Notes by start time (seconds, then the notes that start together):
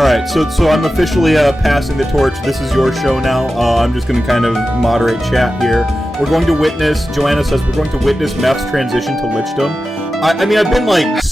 Already playing: A3 C4 F#4
0.04 D2 D3 D4 C5 D5 F#5, kick, cross-stick, ride
0.19 C5 D5 F#5
0.30 A3 C4 F#4 D5, muted cavaquinho stroke, cross-stick, ride
0.42 C5 D5 F#5, kick, ride
0.58 A2 D3 D4 C5 D5 F#5, kick, cross-stick, ride
0.71 A3 C4 F#4 C5 D5 F#5
0.83 E5, cross-stick, ride
0.93 D2 C5 D5 F#5, kick, ride
1.11 A1 D3 A3 C4 D4 F#4 C5 D5 F#5, kick, cross-stick, ride
1.24 C5 D5 F#5
1.36 muted cavaquinho stroke, cross-stick, ride
1.46 D2 C5 D5 F#5, kick, ride
1.64 B1 A2 A3 C4 F#4, kick, cross-stick, ride
1.89 D4 C5 D5 F#5, ride
2.01 B3 D4 G4 C5 D5 F#5, kick, cross-stick, ride
2.17 E2 E3 E4 G4 B4 D5 G5, kick, cross-stick, ride
2.31 G4 B4 D5
2.42 B3 D4 G4 E5, muted cavaquinho stroke, cross-stick, ride
2.54 G4 B4 D5, kick, ride
2.69 B2 E3 E4 G4 B4 D5, kick, cross-stick, ride
2.84 B3 D4 G4 B4 D5 E5
2.96 G5, cross-stick, ride
3.06 E2 G4 B4 D5 G5, kick, ride
3.23 B1 E3 B3 D4 E4 G4 B4 D5, kick, cross-stick, ride
3.37 G4 B4 D5
3.49 muted cavaquinho stroke, cross-stick, ride
3.59 E2 G4 B4 D5, kick, ride
3.76 C2 B2 B3 D4 G4, kick, cross-stick, ride
4.01 E4 G4 B4 D5, ride
4.13 F#3 A3 D#4 G4 B4 D5, kick, cross-stick, ride
4.29 B1 B2 D#4 A4 B4 D#5, kick, cross-stick, ride
4.43 A4 B4 D#5
4.55 F#3 A3 D#4 F#5, muted cavaquinho stroke, cross-stick, ride
4.66 A4 B4 D#5, kick, ride
4.82 F#2 B2 D#4 A4 B4 D#5, kick, cross-stick, ride
4.95 F#3 A3 D#4 A4 B4 D#5
5.08 E5, cross-stick, ride
5.18 B1 A4 B4 D#5, kick, ride
5.35 F#2 B2 F#3 A3 D#4 A4 B4 D#5 F#5, kick, cross-stick, ride
5.49 A4 B4 D#5
5.60 G5, muted cavaquinho stroke, cross-stick, ride
5.71 B1 B4 D#5, kick, ride
5.75 A4
5.88 D#2 F#2 F#3 A3 D#4, kick, cross-stick, ride
6.14 D#4 A4 B4 D#5 F#5, ride
6.26 B3 D4 G4 A4 B4 D#5 E5, kick, cross-stick, ride
6.41 E2 E3 E4 G4 B4 D5, kick, cross-stick, ride
6.55 G4 B4 D5
6.67 B3 D4 G4 E5, muted cavaquinho stroke, cross-stick, ride
6.79 G4 B4 D5, kick, ride
6.95 B2 E3 E4 G4 B4 D5, kick, cross-stick, ride
7.08 B3 D4 G4 B4 D5
7.20 D5, cross-stick, ride
7.30 E2 G4 B4 D5, kick, ride
7.47 B1 E3 B3 D4 E4 G4 B4 D5 E5, kick, cross-stick, ride
7.61 G4 B4 D5
7.73 B3 D4 G4, muted cavaquinho stroke, cross-stick, ride
7.83 E2 G4 B4 D5, kick, ride
8.00 F#2 B2 B3 D4 G4, kick, snare
8.25 E4 G4 B4 D5, snare
8.37 B3 D4 F#4 G4 B4 D5, snare
8.53 G2 D4 F#4 G4 B4 D5 F#5
8.66 G4 B4 D5
8.78 F#4 G4 B4 D5
8.90 F#3 B3 D4 F#4 G4 B4 D5 A5
9.06 D3 G5
9.31 F#3 B3 D4 F#4 G4 B4 D5
9.43 G4 B4 D5
9.59 G2 E3 B3 D4 E4 G4 B4 E5
9.84 D4 G4 B4 D5 E5
9.96 E3 B3 D4 G4 B4 E5
10.12 G2 E5
10.26 G4 B4 E5
10.37 E3 B3 D4 G4 B4 E5
10.49 G4 B4 E5
10.65 B2 A3 C4 D#4 A4 B4 D#5 F#5
10.78 A4 B4 D#5
10.90 D#4 A4 B4 D#5
11.02 A3 C4 D#4 A4 B4 D#5 A5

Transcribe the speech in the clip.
right, so so I'm officially uh, passing the torch. This is your show now. Uh, I'm just going to kind of moderate chat here. We're going to witness. Joanna says we're going to witness Meph's transition to lichdom. I, I mean, I've been like